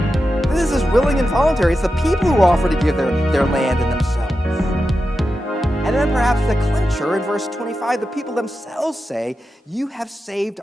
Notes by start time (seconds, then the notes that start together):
Already playing: G#2 G#3 C4 D#4 F4 G#4 C5 F5 G#5 F6
0.00 G#1
0.14 G#1 G#3 C4 D#4 F4 C5, kick
0.44 D#1 F#3 A#3 D#4 F#4 A#4 D#5 F#5 D#6, kick
0.73 D#1
1.03 D#1, snare
1.33 D#1
1.63 D#1, kick
1.92 D#1
2.22 D#1, snare
2.37 D#2
2.52 D#1 F#3 A#3 D#4 F#4 C#5
2.81 D#2 F#3 A#3 D#4 F#4 A#4, kick
3.11 D#2
3.41 D#1, snare
3.71 D#1
4.00 A#1, kick
4.30 D#2, kick
4.45 F#3 A#3 D#4 F#4 C#5
4.59 D#1, snare
4.74 D#1
4.89 D#1, kick
5.19 G#1 G#3 C4 D#4 F4 G#4 C5 F5, kick
5.63 G#1 G#3 C4 D#4 F4 G#4, kick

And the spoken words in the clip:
This is willing and voluntary. It's the people who offer to give their, their land and themselves. And then perhaps the clincher in verse 25, the people themselves say, You have saved